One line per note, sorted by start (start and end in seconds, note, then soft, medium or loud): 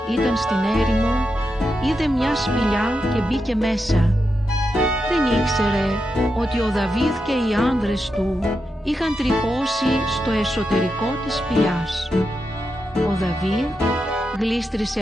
0.00 0.16 A4 medium
0.00 0.13 C#5 medium
0.00 0.18 C#5 medium
0.17 0.42 A1 loud
0.17 0.26 E3 medium
0.17 0.26 A3 loud
0.17 0.26 C#4 loud
0.17 0.26 E4 loud
0.17 0.77 A4 medium
0.17 0.30 C#5 medium
0.17 0.77 C#5 medium
0.17 0.31 E5 loud
0.47 0.60 D5 medium
0.47 0.61 F#5 loud
0.74 1.56 E1 loud
0.74 0.83 E3 medium
0.74 0.84 A3 medium
0.74 0.84 C#4 loud
0.74 0.84 E4 medium
0.74 1.29 C#5 medium
0.78 1.33 A4 medium
0.78 1.33 C#5 medium
0.78 1.36 E5 loud
1.34 2.45 E4 medium
1.34 1.60 A4 medium
1.34 1.61 A4 medium
1.34 1.60 C#5 loud
1.60 2.25 A1 loud
1.60 1.70 E3 medium
1.60 1.70 A3 medium
1.60 1.70 C#4 loud
1.60 1.70 E4 loud
1.60 1.88 F#4 medium
1.60 1.91 A4 medium
1.90 2.04 A4 medium
1.90 2.03 C#5 loud
2.19 3.29 G#4 medium
2.19 3.29 B4 medium
2.19 3.30 B4 medium
2.19 3.29 E5 loud
2.25 2.32 F1 medium
2.32 2.38 F#1 medium
2.39 2.46 G1 medium
2.46 2.71 G#1 loud
2.46 2.56 G#3 loud
2.46 2.56 B3 loud
2.46 2.56 E4 loud
3.02 3.84 G#1 loud
3.02 3.12 G#3 medium
3.02 3.12 B3 medium
3.02 3.13 E4 loud
3.33 3.41 G#4 medium
3.61 4.28 B4 loud
3.89 4.70 G#1 loud
3.89 3.98 G#3 loud
3.89 3.98 B3 loud
3.89 3.98 E4 loud
4.49 4.74 G#5 loud
4.49 4.76 B5 loud
4.74 4.98 B1 loud
4.74 4.83 B2 medium
4.74 4.83 D#3 medium
4.74 4.83 A3 loud
4.74 4.83 B3 loud
4.74 4.83 F#4 loud
4.74 5.02 D#5 medium
4.74 5.03 F#5 medium
4.74 5.02 F#5 medium
4.74 5.04 A5 loud
5.03 5.87 A4 medium
5.03 6.12 D#5 medium
5.03 5.84 D#5 medium
5.03 5.84 F#5 loud
5.30 6.11 F#1 loud
5.30 5.39 B2 medium
5.30 5.39 D#3 medium
5.30 5.39 A3 loud
5.30 5.40 B3 medium
5.30 5.40 F#4 loud
5.88 6.97 A4 medium
5.88 6.14 B4 medium
5.88 6.15 E5 medium
6.15 6.96 B1 loud
6.15 6.24 B2 loud
6.15 6.24 D#3 medium
6.15 6.25 A3 loud
6.15 6.25 B3 medium
6.15 6.25 F#4 loud
6.15 6.27 C#5 medium
6.15 6.26 E5 medium
6.38 6.45 E5 medium
6.38 6.45 G#5 medium
6.45 6.71 D#5 medium
6.45 6.74 F#5 medium
6.74 7.83 G#4 medium
6.74 7.54 B4 medium
6.74 7.83 B4 medium
6.74 7.54 E5 medium
7.00 7.24 E2 loud
7.00 7.09 B2 loud
7.00 7.09 E3 medium
7.00 7.09 G#3 medium
7.00 7.09 B3 loud
7.00 7.10 E4 loud
7.30 7.56 G#4 medium
7.57 8.38 B1 loud
7.57 7.66 B2 medium
7.57 7.66 E3 medium
7.57 7.67 G#3 medium
7.57 7.67 B3 medium
7.57 7.67 E4 loud
7.57 7.86 B4 medium
7.86 8.13 C#5 medium
8.13 8.42 D5 loud
8.42 9.08 E2 loud
8.42 8.52 B2 medium
8.42 8.52 E3 medium
8.42 8.52 G#3 loud
8.42 8.52 B3 medium
8.42 8.52 E4 medium
8.42 8.82 E5 loud
9.01 9.27 B5 medium
9.01 9.27 D6 loud
9.08 9.14 F#1 medium
9.14 9.21 G1 medium
9.22 9.29 G#1 medium
9.29 9.53 A1 medium
9.29 9.38 E3 medium
9.29 9.38 A3 loud
9.29 9.53 C#4 medium
9.29 9.38 C#4 medium
9.29 9.52 E4 medium
9.29 9.38 E4 loud
9.29 9.53 A4 medium
9.29 9.59 E5 medium
9.29 9.42 A5 medium
9.29 9.59 A5 medium
9.29 9.42 C#6 loud
9.58 10.42 C#5 medium
9.58 10.39 E5 medium
9.58 10.42 E5 medium
9.58 10.40 A5 loud
9.85 10.66 E1 loud
9.85 9.94 E3 medium
9.85 9.95 A3 medium
9.85 10.66 C#4 medium
9.85 9.95 C#4 medium
9.85 10.67 E4 medium
9.85 9.95 E4 loud
9.85 10.67 A4 medium
10.44 11.51 C#5 medium
10.44 11.52 E5 medium
10.44 10.70 E5 medium
10.44 10.70 G#5 medium
10.70 11.33 A1 loud
10.70 10.80 E3 medium
10.70 10.80 A3 loud
10.70 11.51 C#4 medium
10.70 10.80 C#4 loud
10.70 11.51 E4 medium
10.70 10.80 E4 loud
10.70 11.51 A4 loud
10.70 10.85 E5 medium
10.70 10.84 G#5 medium
11.00 11.14 E5 medium
11.00 11.13 A5 medium
11.29 12.36 A4 medium
11.29 12.08 D5 medium
11.29 12.08 F#5 medium
11.34 11.40 B1 medium
11.41 11.48 C2 medium
11.48 11.55 C#2 medium
11.55 11.79 D2 loud
11.55 11.64 D3 loud
11.55 11.64 F#3 loud
11.55 11.64 A3 loud
11.55 11.79 D4 medium
11.55 11.64 D4 loud
11.55 11.79 E4 medium
11.55 11.64 E4 loud
11.55 11.79 F#4 medium
12.11 12.91 A1 loud
12.11 12.20 D3 medium
12.11 12.20 F#3 loud
12.11 12.20 A3 medium
12.11 12.91 D4 medium
12.11 12.20 D4 medium
12.11 12.91 E4 medium
12.11 12.20 E4 loud
12.11 12.91 F#4 medium
12.94 13.59 D2 loud
12.94 13.04 D3 medium
12.94 13.04 F#3 medium
12.94 13.04 A3 medium
12.94 13.75 D4 medium
12.94 13.04 D4 loud
12.94 13.75 E4 medium
12.94 13.04 E4 loud
12.94 13.75 F#4 loud
13.52 13.65 B4 medium
13.52 13.65 D5 medium
13.59 13.66 C#2 medium
13.66 13.73 D2 medium
13.73 13.80 D#2 medium
13.79 14.04 E2 medium
13.79 13.88 B2 loud
13.79 13.89 D3 loud
13.79 13.89 G#3 loud
13.79 13.89 B3 loud
13.79 14.03 D4 medium
13.79 14.03 E4 medium
13.79 13.89 E4 loud
13.79 14.03 G#4 medium
13.79 14.36 G#4 medium
13.79 14.06 B4 medium
13.79 14.36 B4 medium
13.79 14.09 E5 loud
14.06 14.19 D5 medium
14.06 14.22 F#5 loud